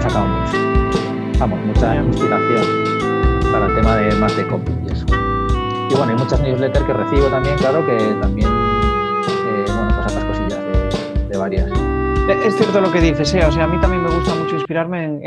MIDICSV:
0, 0, Header, 1, 7, 480
1, 0, Start_track
1, 0, Tempo, 833333
1, 1008, Time_signature, 4, 2, 24, 8
1, 8441, End_track
2, 0, Start_track
2, 0, Title_t, "Tenor saxophone"
2, 0, Program_c, 0, 66
2, 33, Note_on_c, 0, 66, 65
2, 74, Note_on_c, 0, 64, 98
2, 82, Note_off_c, 0, 66, 0
2, 301, Note_off_c, 0, 64, 0
2, 305, Note_on_c, 0, 67, 93
2, 753, Note_off_c, 0, 67, 0
2, 1271, Note_on_c, 0, 69, 117
2, 1739, Note_on_c, 0, 67, 94
2, 1747, Note_off_c, 0, 69, 0
2, 1973, Note_off_c, 0, 67, 0
2, 1983, Note_on_c, 0, 67, 92
2, 2105, Note_off_c, 0, 67, 0
2, 2120, Note_on_c, 0, 69, 93
2, 2208, Note_off_c, 0, 69, 0
2, 2219, Note_on_c, 0, 69, 91
2, 2670, Note_off_c, 0, 69, 0
2, 2949, Note_on_c, 0, 67, 88
2, 3191, Note_on_c, 0, 66, 75
2, 3200, Note_off_c, 0, 67, 0
2, 3420, Note_off_c, 0, 66, 0
2, 3423, Note_on_c, 0, 64, 78
2, 3663, Note_on_c, 0, 62, 71
2, 3671, Note_off_c, 0, 64, 0
2, 3906, Note_on_c, 0, 64, 88
2, 3915, Note_off_c, 0, 62, 0
2, 4143, Note_on_c, 0, 66, 83
2, 4152, Note_off_c, 0, 64, 0
2, 4385, Note_on_c, 0, 67, 93
2, 4394, Note_off_c, 0, 66, 0
2, 4755, Note_off_c, 0, 67, 0
2, 4862, Note_on_c, 0, 68, 108
2, 5344, Note_on_c, 0, 67, 95
2, 5353, Note_off_c, 0, 68, 0
2, 5573, Note_off_c, 0, 67, 0
2, 5576, Note_on_c, 0, 65, 82
2, 5816, Note_on_c, 0, 63, 86
2, 5825, Note_off_c, 0, 65, 0
2, 6045, Note_off_c, 0, 63, 0
2, 6049, Note_on_c, 0, 62, 73
2, 6505, Note_off_c, 0, 62, 0
2, 6741, Note_on_c, 0, 66, 66
2, 6785, Note_on_c, 0, 67, 92
2, 6794, Note_off_c, 0, 66, 0
2, 7266, Note_on_c, 0, 64, 83
2, 7275, Note_off_c, 0, 67, 0
2, 7506, Note_on_c, 0, 62, 75
2, 7515, Note_off_c, 0, 64, 0
2, 7750, Note_on_c, 0, 64, 88
2, 7759, Note_off_c, 0, 62, 0
2, 7991, Note_on_c, 0, 66, 87
2, 8000, Note_off_c, 0, 64, 0
2, 8191, Note_off_c, 0, 66, 0
2, 8191, Note_on_c, 0, 66, 71
2, 8232, Note_on_c, 0, 67, 89
2, 8241, Note_off_c, 0, 66, 0
2, 8441, Note_off_c, 0, 67, 0
2, 8441, End_track
3, 0, Start_track
3, 0, Title_t, "Tine electric piano"
3, 0, Program_c, 1, 4
3, 0, Control_c, 1, 64, 127
3, 0, Note_on_c, 1, 45, 68
3, 0, Note_on_c, 1, 52, 68
3, 0, Note_on_c, 1, 60, 71
3, 0, Note_on_c, 1, 64, 86
3, 0, Note_on_c, 1, 67, 87
3, 0, Note_on_c, 1, 69, 80
3, 687, Note_off_c, 1, 45, 0
3, 688, Note_off_c, 1, 52, 0
3, 690, Note_off_c, 1, 60, 0
3, 692, Note_off_c, 1, 64, 0
3, 1010, Note_on_c, 1, 45, 90
3, 1013, Note_on_c, 1, 52, 85
3, 1019, Note_on_c, 1, 60, 90
3, 1022, Note_off_c, 1, 67, 0
3, 1022, Note_on_c, 1, 67, 99
3, 1134, Note_off_c, 1, 45, 0
3, 1135, Note_off_c, 1, 52, 0
3, 1138, Note_off_c, 1, 60, 0
3, 1140, Note_off_c, 1, 67, 0
3, 1153, Note_on_c, 1, 45, 71
3, 1157, Note_on_c, 1, 52, 62
3, 1161, Note_on_c, 1, 60, 67
3, 1164, Note_on_c, 1, 63, 58
3, 1187, Note_off_c, 1, 63, 0
3, 1203, Note_on_c, 1, 64, 78
3, 1680, Note_off_c, 1, 45, 0
3, 1681, Note_off_c, 1, 52, 0
3, 1683, Note_off_c, 1, 60, 0
3, 1704, Note_off_c, 1, 64, 0
3, 1733, Note_on_c, 1, 45, 76
3, 1738, Note_on_c, 1, 52, 66
3, 1741, Note_on_c, 1, 60, 64
3, 1745, Note_on_c, 1, 78, 74
3, 2608, Note_off_c, 1, 45, 0
3, 2610, Note_off_c, 1, 52, 0
3, 2612, Note_off_c, 1, 60, 0
3, 2614, Note_off_c, 1, 78, 0
3, 2925, Note_on_c, 1, 45, 64
3, 2930, Note_on_c, 1, 55, 59
3, 2932, Note_on_c, 1, 60, 61
3, 2934, Note_on_c, 1, 62, 57
3, 2936, Control_c, 1, 64, 0
3, 2938, Note_off_c, 1, 69, 0
3, 2938, Note_on_c, 1, 71, 70
3, 3045, Control_c, 1, 64, 127
3, 3804, Note_off_c, 1, 45, 0
3, 3806, Note_off_c, 1, 55, 0
3, 3807, Note_off_c, 1, 60, 0
3, 3808, Note_off_c, 1, 62, 0
3, 3810, Note_off_c, 1, 71, 0
3, 4609, Note_on_c, 1, 45, 69
3, 4613, Note_on_c, 1, 55, 62
3, 4615, Note_on_c, 1, 60, 62
3, 4616, Note_on_c, 1, 62, 64
3, 4621, Note_on_c, 1, 71, 80
3, 4828, Note_off_c, 1, 45, 0
3, 4830, Note_off_c, 1, 55, 0
3, 4831, Note_off_c, 1, 60, 0
3, 4831, Note_off_c, 1, 62, 0
3, 4834, Note_off_c, 1, 71, 0
3, 4849, Note_on_c, 1, 55, 68
3, 4854, Note_on_c, 1, 65, 63
3, 4855, Note_on_c, 1, 56, 59
3, 4857, Control_c, 1, 64, 0
3, 4859, Note_on_c, 1, 71, 79
3, 4965, Control_c, 1, 64, 127
3, 5726, Note_off_c, 1, 55, 0
3, 5728, Note_off_c, 1, 65, 0
3, 5729, Note_off_c, 1, 56, 0
3, 5731, Note_off_c, 1, 71, 0
3, 6528, Note_on_c, 1, 55, 73
3, 6533, Note_on_c, 1, 65, 66
3, 6539, Note_on_c, 1, 68, 66
3, 6539, Note_on_c, 1, 74, 79
3, 6747, Note_off_c, 1, 55, 0
3, 6750, Note_off_c, 1, 65, 0
3, 6753, Note_off_c, 1, 68, 0
3, 6753, Note_off_c, 1, 74, 0
3, 6771, Note_on_c, 1, 48, 68
3, 6775, Control_c, 1, 64, 0
3, 6778, Note_on_c, 1, 59, 68
3, 6781, Note_on_c, 1, 62, 67
3, 6786, Note_on_c, 1, 64, 73
3, 6871, Control_c, 1, 64, 127
3, 7647, Note_off_c, 1, 48, 0
3, 7650, Note_off_c, 1, 59, 0
3, 7652, Note_off_c, 1, 62, 0
3, 7654, Note_off_c, 1, 64, 0
3, 8441, End_track
4, 0, Start_track
4, 0, Title_t, "String section"
4, 0, Program_c, 2, 48
4, 0, Note_on_c, 2, 55, 81
4, 0, Note_on_c, 2, 57, 73
4, 0, Note_on_c, 2, 60, 85
4, 0, Note_on_c, 2, 64, 88
4, 2905, Note_off_c, 2, 64, 0
4, 2906, Note_off_c, 2, 60, 0
4, 2907, Note_off_c, 2, 55, 0
4, 2909, Note_off_c, 2, 57, 0
4, 8441, End_track
5, 0, Start_track
5, 0, Title_t, "Fingered electric bass"
5, 0, Program_c, 3, 33
5, 0, Note_on_c, 3, 35, 82
5, 268, Note_off_c, 3, 35, 0
5, 438, Note_on_c, 3, 33, 84
5, 525, Note_off_c, 3, 33, 0
5, 1015, Note_on_c, 3, 33, 95
5, 1231, Note_off_c, 3, 33, 0
5, 1868, Note_on_c, 3, 35, 85
5, 2185, Note_off_c, 3, 35, 0
5, 2350, Note_on_c, 3, 33, 83
5, 2441, Note_off_c, 3, 33, 0
5, 2933, Note_on_c, 3, 33, 84
5, 3150, Note_off_c, 3, 33, 0
5, 4273, Note_on_c, 3, 35, 77
5, 4363, Note_off_c, 3, 35, 0
5, 4852, Note_on_c, 3, 31, 82
5, 5070, Note_off_c, 3, 31, 0
5, 5575, Note_on_c, 3, 32, 78
5, 6028, Note_off_c, 3, 32, 0
5, 6192, Note_on_c, 3, 31, 73
5, 6282, Note_off_c, 3, 31, 0
5, 6771, Note_on_c, 3, 36, 87
5, 6989, Note_off_c, 3, 36, 0
5, 7639, Note_on_c, 3, 38, 71
5, 7951, Note_off_c, 3, 38, 0
5, 8119, Note_on_c, 3, 36, 79
5, 8206, Note_off_c, 3, 36, 0
5, 8441, End_track
6, 0, Start_track
6, 0, Title_t, "Muted fingered electric bass strokes"
6, 300, Note_on_c, 9, 29, 48
6, 358, Note_off_c, 9, 29, 0
6, 1734, Note_on_c, 9, 29, 49
6, 1792, Note_off_c, 9, 29, 0
6, 2210, Note_on_c, 9, 29, 43
6, 2267, Note_off_c, 9, 29, 0
6, 4130, Note_on_c, 9, 29, 39
6, 4187, Note_off_c, 9, 29, 0
6, 7497, Note_on_c, 9, 29, 46
6, 7555, Note_off_c, 9, 29, 0
6, 8441, End_track
7, 0, Start_track
7, 0, Title_t, "Drums"
7, 52, Note_on_c, 9, 42, 87
7, 109, Note_off_c, 9, 42, 0
7, 290, Note_on_c, 9, 42, 59
7, 308, Note_on_c, 9, 38, 38
7, 347, Note_off_c, 9, 42, 0
7, 365, Note_off_c, 9, 38, 0
7, 432, Note_on_c, 9, 36, 95
7, 490, Note_off_c, 9, 36, 0
7, 528, Note_on_c, 9, 42, 82
7, 545, Note_on_c, 9, 38, 119
7, 585, Note_off_c, 9, 42, 0
7, 602, Note_off_c, 9, 38, 0
7, 770, Note_on_c, 9, 42, 69
7, 775, Note_on_c, 9, 36, 94
7, 827, Note_off_c, 9, 42, 0
7, 832, Note_off_c, 9, 36, 0
7, 1009, Note_on_c, 9, 42, 76
7, 1011, Note_on_c, 9, 36, 108
7, 1067, Note_off_c, 9, 42, 0
7, 1068, Note_off_c, 9, 36, 0
7, 1245, Note_on_c, 9, 42, 74
7, 1303, Note_off_c, 9, 42, 0
7, 1479, Note_on_c, 9, 42, 70
7, 1506, Note_on_c, 9, 38, 105
7, 1537, Note_off_c, 9, 42, 0
7, 1563, Note_off_c, 9, 38, 0
7, 1637, Note_on_c, 9, 38, 32
7, 1695, Note_off_c, 9, 38, 0
7, 1726, Note_on_c, 9, 42, 73
7, 1783, Note_off_c, 9, 42, 0
7, 1863, Note_on_c, 9, 36, 95
7, 1920, Note_off_c, 9, 36, 0
7, 1965, Note_on_c, 9, 42, 88
7, 1969, Note_on_c, 9, 36, 88
7, 2023, Note_off_c, 9, 42, 0
7, 2027, Note_off_c, 9, 36, 0
7, 2205, Note_on_c, 9, 36, 104
7, 2207, Note_on_c, 9, 42, 64
7, 2225, Note_on_c, 9, 38, 38
7, 2263, Note_off_c, 9, 36, 0
7, 2265, Note_off_c, 9, 42, 0
7, 2283, Note_off_c, 9, 38, 0
7, 2359, Note_on_c, 9, 38, 34
7, 2416, Note_off_c, 9, 38, 0
7, 2462, Note_on_c, 9, 38, 61
7, 2520, Note_off_c, 9, 38, 0
7, 2591, Note_on_c, 9, 48, 61
7, 2649, Note_off_c, 9, 48, 0
7, 2686, Note_on_c, 9, 45, 90
7, 2744, Note_off_c, 9, 45, 0
7, 2826, Note_on_c, 9, 43, 83
7, 2884, Note_off_c, 9, 43, 0
7, 2923, Note_on_c, 9, 42, 69
7, 2927, Note_on_c, 9, 36, 100
7, 2981, Note_off_c, 9, 42, 0
7, 2985, Note_off_c, 9, 36, 0
7, 3161, Note_on_c, 9, 42, 64
7, 3167, Note_on_c, 9, 36, 80
7, 3219, Note_off_c, 9, 42, 0
7, 3224, Note_off_c, 9, 36, 0
7, 3309, Note_on_c, 9, 42, 34
7, 3367, Note_off_c, 9, 42, 0
7, 3396, Note_on_c, 9, 42, 66
7, 3422, Note_on_c, 9, 38, 98
7, 3453, Note_off_c, 9, 42, 0
7, 3480, Note_off_c, 9, 38, 0
7, 3553, Note_on_c, 9, 38, 29
7, 3611, Note_off_c, 9, 38, 0
7, 3646, Note_on_c, 9, 42, 64
7, 3651, Note_on_c, 9, 36, 81
7, 3704, Note_off_c, 9, 42, 0
7, 3709, Note_off_c, 9, 36, 0
7, 3786, Note_on_c, 9, 42, 27
7, 3843, Note_off_c, 9, 42, 0
7, 3884, Note_on_c, 9, 42, 76
7, 3889, Note_on_c, 9, 36, 85
7, 3942, Note_off_c, 9, 42, 0
7, 3947, Note_off_c, 9, 36, 0
7, 4124, Note_on_c, 9, 36, 85
7, 4127, Note_on_c, 9, 42, 57
7, 4145, Note_on_c, 9, 38, 33
7, 4182, Note_off_c, 9, 36, 0
7, 4185, Note_off_c, 9, 42, 0
7, 4203, Note_off_c, 9, 38, 0
7, 4280, Note_on_c, 9, 38, 28
7, 4338, Note_off_c, 9, 38, 0
7, 4363, Note_on_c, 9, 42, 71
7, 4380, Note_on_c, 9, 38, 106
7, 4421, Note_off_c, 9, 42, 0
7, 4437, Note_off_c, 9, 38, 0
7, 4602, Note_on_c, 9, 42, 63
7, 4660, Note_off_c, 9, 42, 0
7, 4737, Note_on_c, 9, 42, 29
7, 4742, Note_on_c, 9, 36, 77
7, 4795, Note_off_c, 9, 42, 0
7, 4800, Note_off_c, 9, 36, 0
7, 4844, Note_on_c, 9, 42, 61
7, 4846, Note_on_c, 9, 36, 92
7, 4901, Note_off_c, 9, 42, 0
7, 4904, Note_off_c, 9, 36, 0
7, 5080, Note_on_c, 9, 42, 64
7, 5087, Note_on_c, 9, 36, 76
7, 5138, Note_off_c, 9, 42, 0
7, 5144, Note_off_c, 9, 36, 0
7, 5315, Note_on_c, 9, 42, 64
7, 5342, Note_on_c, 9, 38, 97
7, 5373, Note_off_c, 9, 42, 0
7, 5399, Note_off_c, 9, 38, 0
7, 5566, Note_on_c, 9, 42, 65
7, 5624, Note_off_c, 9, 42, 0
7, 5702, Note_on_c, 9, 36, 89
7, 5759, Note_off_c, 9, 36, 0
7, 5807, Note_on_c, 9, 42, 86
7, 5864, Note_off_c, 9, 42, 0
7, 6045, Note_on_c, 9, 42, 55
7, 6103, Note_off_c, 9, 42, 0
7, 6185, Note_on_c, 9, 42, 32
7, 6188, Note_on_c, 9, 36, 86
7, 6243, Note_off_c, 9, 42, 0
7, 6246, Note_off_c, 9, 36, 0
7, 6283, Note_on_c, 9, 42, 73
7, 6300, Note_on_c, 9, 38, 105
7, 6340, Note_off_c, 9, 42, 0
7, 6357, Note_off_c, 9, 38, 0
7, 6426, Note_on_c, 9, 36, 79
7, 6484, Note_off_c, 9, 36, 0
7, 6527, Note_on_c, 9, 42, 63
7, 6584, Note_off_c, 9, 42, 0
7, 6666, Note_on_c, 9, 36, 84
7, 6666, Note_on_c, 9, 42, 31
7, 6724, Note_off_c, 9, 36, 0
7, 6724, Note_off_c, 9, 42, 0
7, 6767, Note_on_c, 9, 42, 67
7, 6769, Note_on_c, 9, 36, 98
7, 6825, Note_off_c, 9, 42, 0
7, 6826, Note_off_c, 9, 36, 0
7, 7001, Note_on_c, 9, 42, 66
7, 7008, Note_on_c, 9, 36, 80
7, 7058, Note_off_c, 9, 42, 0
7, 7066, Note_off_c, 9, 36, 0
7, 7150, Note_on_c, 9, 42, 33
7, 7208, Note_off_c, 9, 42, 0
7, 7237, Note_on_c, 9, 42, 70
7, 7263, Note_on_c, 9, 38, 99
7, 7295, Note_off_c, 9, 42, 0
7, 7321, Note_off_c, 9, 38, 0
7, 7396, Note_on_c, 9, 38, 32
7, 7454, Note_off_c, 9, 38, 0
7, 7488, Note_on_c, 9, 42, 63
7, 7493, Note_on_c, 9, 36, 84
7, 7546, Note_off_c, 9, 42, 0
7, 7551, Note_off_c, 9, 36, 0
7, 7625, Note_on_c, 9, 42, 32
7, 7682, Note_off_c, 9, 42, 0
7, 7724, Note_on_c, 9, 42, 77
7, 7730, Note_on_c, 9, 36, 85
7, 7782, Note_off_c, 9, 42, 0
7, 7788, Note_off_c, 9, 36, 0
7, 7967, Note_on_c, 9, 36, 90
7, 7967, Note_on_c, 9, 42, 59
7, 8024, Note_off_c, 9, 36, 0
7, 8024, Note_off_c, 9, 42, 0
7, 8107, Note_on_c, 9, 42, 33
7, 8118, Note_on_c, 9, 38, 31
7, 8165, Note_off_c, 9, 42, 0
7, 8176, Note_off_c, 9, 38, 0
7, 8204, Note_on_c, 9, 42, 77
7, 8221, Note_on_c, 9, 38, 110
7, 8261, Note_off_c, 9, 42, 0
7, 8278, Note_off_c, 9, 38, 0
7, 8441, End_track
0, 0, End_of_file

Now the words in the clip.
sacado mucho. Vamos, mucha inspiración para el tema de más de copy y eso. Y bueno, hay muchas newsletters que recibo también, claro, que también, eh, bueno, pues sacas cosillas de, varias. Eh, es cierto lo que dices, ¿eh? o sea, a mí también me gusta mucho inspirarme